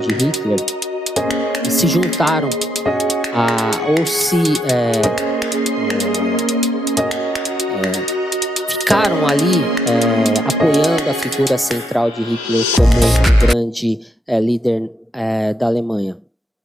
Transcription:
0.00 1.14 C#4 medium
0.00 1.14 F#4 medium
0.00 1.14 A#4 medium
0.00 1.14 D#5 medium
0.00 2.82 D#5 medium
0.00 1.14 A#5 medium
0.10 finger snap medium
0.20 closed hi-hat medium
0.34 closed hi-hat soft
0.58 closed hi-hat soft
0.68 closed hi-hat medium
0.82 closed hi-hat medium
1.06 closed hi-hat soft
1.16 2.84 A#3 medium
1.16 2.83 C#4 medium
1.16 2.84 C#4 medium
1.16 2.83 G#4 medium
1.16 6.93 G#4 medium
1.16 2.83 A#4 medium
1.16 2.83 C5 medium
1.16 2.83 D#5 medium
1.16 2.84 C6 medium
1.16 closed hi-hat medium
1.31 finger snap medium
1.31 closed hi-hat soft
1.55 finger snap medium
1.55 closed hi-hat soft
1.65 closed hi-hat medium
1.79 closed hi-hat soft
2.03 finger snap medium
2.13 closed hi-hat medium
2.27 closed hi-hat soft
2.52 closed hi-hat soft
2.61 closed hi-hat medium
2.76 closed hi-hat soft
2.86 5.01 C#4 medium
2.86 5.01 F#4 medium
2.86 5.01 G#4 medium
2.86 5.01 D#5 medium
2.86 5.01 F#5 medium
2.86 5.01 C#6 medium
3.00 closed hi-hat soft
3.10 closed hi-hat medium
3.24 finger snap medium
3.24 closed hi-hat soft
3.48 finger snap medium
3.48 closed hi-hat soft
3.58 closed hi-hat medium
3.73 closed hi-hat soft
3.97 finger snap medium
4.07 closed hi-hat medium
4.21 closed hi-hat soft
4.45 closed hi-hat soft
4.55 closed hi-hat medium
4.69 closed hi-hat soft
4.94 closed hi-hat soft
5.03 6.95 A#3 medium
5.03 6.95 C#4 medium
5.03 6.95 G#4 medium
5.03 6.95 A#4 medium
5.03 6.95 C5 medium
5.03 6.95 D#5 medium
5.03 6.95 C6 medium
5.03 closed hi-hat medium
5.18 finger snap medium
5.18 closed hi-hat soft
5.42 finger snap medium
5.42 closed hi-hat soft
5.52 closed hi-hat medium
5.66 closed hi-hat soft
5.90 finger snap medium
6.00 closed hi-hat medium
6.14 closed hi-hat soft
6.39 closed hi-hat soft
6.49 closed hi-hat medium
6.63 closed hi-hat soft
6.87 closed hi-hat soft
6.97 8.88 C#4 medium
6.97 8.88 F#4 medium
6.97 8.89 F#4 medium
6.97 8.88 A#4 medium
6.97 8.88 D#5 medium
6.97 10.56 D#5 medium
6.97 8.89 A#5 medium
6.97 closed hi-hat medium
7.11 finger snap medium
7.11 closed hi-hat soft
7.35 finger snap medium
7.35 closed hi-hat soft
7.45 closed hi-hat medium
7.60 closed hi-hat soft
7.84 finger snap medium
7.94 closed hi-hat medium
8.08 closed hi-hat soft
8.32 closed hi-hat soft
8.42 closed hi-hat medium
8.56 closed hi-hat soft
8.81 closed hi-hat soft
8.90 10.58 A#3 medium
8.90 10.57 C#4 medium
8.90 10.58 C#4 medium
8.90 10.57 G#4 medium
8.90 10.58 G#4 medium
8.90 10.57 A#4 medium
8.90 10.57 C5 medium
8.90 10.57 D#5 medium
8.90 10.58 C6 medium
8.90 closed hi-hat medium
9.05 finger snap medium
9.05 closed hi-hat medium
9.29 finger snap medium
9.29 closed hi-hat soft
9.39 closed hi-hat medium
9.53 closed hi-hat soft
9.77 finger snap medium
9.87 closed hi-hat medium
10.02 closed hi-hat soft
10.26 closed hi-hat soft
10.36 closed hi-hat medium
10.50 closed hi-hat medium
10.60 12.75 C#4 medium
10.60 12.75 F#4 medium
10.60 11.80 G#4 medium
10.60 12.75 G#4 medium
10.60 12.75 D#5 medium
10.60 11.80 F#5 medium
10.60 11.80 C#6 medium
10.74 closed hi-hat soft
10.84 closed hi-hat medium
10.98 finger snap medium
10.98 closed hi-hat medium
11.23 finger snap medium
11.23 closed hi-hat soft
11.32 closed hi-hat medium
11.47 closed hi-hat medium
11.71 finger snap medium
11.71 closed hi-hat soft
11.81 reverse cymbal medium
12.78 13.00 A#1 loud
12.78 12.94 C#4 medium
12.78 12.94 G#4 medium
12.78 13.53 A#4 medium
12.78 12.94 C5 medium
12.78 12.94 D#5 loud
12.78 13.53 G#5 medium
12.78 13.53 C6 medium
12.78 13.53 D#6 loud
12.78 kick loud
12.78 closed hi-hat medium
12.78 crash loud
12.78 impact medium
12.78 shaker soft
12.92 finger snap medium
12.92 closed hi-hat medium
12.92 shaker soft
13.02 13.53 A#1 medium
13.02 13.53 C#4 medium
13.02 13.53 G#4 medium
13.02 13.53 C5 medium
13.02 13.53 D#5 loud
13.02 open hi-hat loud
13.02 shaker medium
13.16 finger snap medium
13.16 shaker soft
13.25 kick loud
13.25 clap loud
13.25 closed hi-hat medium
13.25 shaker soft
13.40 closed hi-hat medium
13.40 shaker soft
13.50 clap soft
13.50 open hi-hat loud

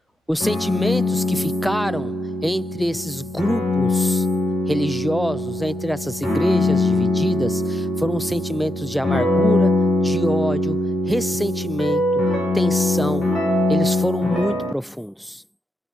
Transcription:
0.40 3.37 F#2 soft
0.40 3.52 A3 soft
0.40 3.44 C#4 soft
0.46 3.47 G#4 soft
3.38 6.21 F#2 soft
3.38 6.33 B3 soft
3.45 7.35 C#4 soft
3.45 6.30 G#4 soft
6.23 9.03 F#2 medium
6.23 9.17 A3 soft
6.29 9.09 E4 soft
6.29 10.22 G#4 soft
9.04 12.17 F#2 medium
9.04 12.97 C#4 medium
9.10 12.25 E4 medium
9.10 11.78 B4 medium
11.79 14.73 B4 medium
12.19 13.20 F#2 soft
12.23 13.23 B3 soft
12.23 13.27 E4 soft
12.30 13.31 A4 soft
12.30 14.73 C#5 medium
13.21 14.33 F#2 soft
13.21 14.24 B3 soft
13.28 14.37 E4 soft
13.28 14.31 A4 soft
13.35 14.40 E5 medium
14.22 14.73 B1 soft
14.22 14.73 B3 soft
14.29 14.73 C#4 soft
14.29 14.73 A4 soft
14.35 14.73 D#5 medium

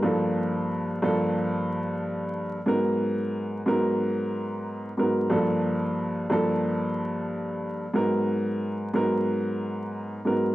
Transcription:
0.03 0.96 G2 medium
0.03 0.96 F3 medium
0.03 0.97 A#3 medium
0.03 0.97 A4 medium
1.02 2.57 G2 medium
1.02 2.57 F3 medium
1.02 2.58 A#3 medium
1.02 2.58 A4 loud
2.66 3.60 G#2 medium
2.66 3.60 F#3 medium
2.66 3.60 B3 medium
2.66 3.61 A#4 loud
3.66 4.90 G#2 medium
3.66 4.90 F#3 medium
3.66 4.91 B3 medium
3.66 4.91 A#4 loud
4.97 5.29 G#2 medium
4.97 5.29 F#3 medium
4.97 5.30 B3 medium
4.97 5.30 A#4 medium
5.30 6.23 G2 medium
5.30 6.24 F3 medium
5.30 6.24 A#3 medium
5.30 6.24 A4 medium
6.30 7.85 G2 medium
6.30 7.85 F3 medium
6.30 7.85 A#3 medium
6.30 7.86 A4 loud
7.94 8.87 G#2 medium
7.94 8.87 F#3 medium
7.94 8.88 B3 medium
7.94 8.88 A#4 loud
8.94 10.17 G#2 medium
8.94 10.18 F#3 medium
8.94 10.18 B3 medium
8.94 10.19 A#4 loud
10.25 10.55 G#2 medium
10.25 10.55 F#3 medium
10.25 10.55 B3 medium
10.25 10.55 A#4 medium

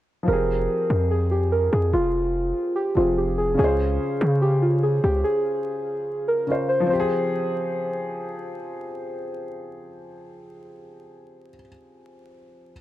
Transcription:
0.23 2.90 F3 medium
0.23 2.92 C4 medium
0.28 0.68 F1 loud
0.28 2.94 G4 medium
0.28 1.07 A#4 medium
0.33 2.95 G#4 medium
0.90 1.69 F2 loud
1.11 1.28 G#4 medium
1.31 1.49 G4 medium
1.52 1.69 A#4 medium
1.72 1.93 F2 loud
1.72 1.90 G#4 medium
1.93 2.53 F1 loud
1.93 2.72 F4 loud
2.76 2.93 G4 medium
2.95 3.56 F1 loud
2.95 3.58 F3 soft
2.95 3.59 C4 soft
2.95 3.14 F4 medium
2.95 3.60 G4 soft
3.00 3.60 G#4 soft
3.18 3.35 G4 medium
3.38 3.55 G#4 medium
3.54 6.42 C#3 medium
3.54 6.44 C#4 medium
3.59 3.99 C#2 loud
3.59 6.46 F4 medium
3.59 4.38 G#4 loud
3.64 6.47 C5 medium
4.21 5.00 C#3 loud
4.42 4.59 G4 medium
4.62 4.79 F4 medium
4.83 5.00 G#4 medium
5.04 5.24 C#2 loud
5.04 5.21 G4 medium
5.24 6.24 G#4 medium
6.28 6.67 A#4 medium
6.47 6.89 C#3 soft
6.47 6.90 C#4 soft
6.47 6.91 F4 soft
6.51 6.91 C5 medium
6.69 6.86 C5 medium
6.80 11.48 F3 medium
6.87 11.54 C4 medium
6.87 8.10 C5 medium
6.93 11.61 G4 medium
7.00 11.67 G#4 medium

